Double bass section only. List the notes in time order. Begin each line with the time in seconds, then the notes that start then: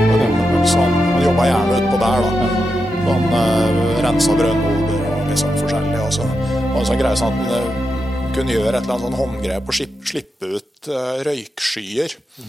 Already playing: A1
0.25 F1
1.10 F1
1.98 F#1
2.91 G1
3.92 G1
5.01 G1
6.22 C2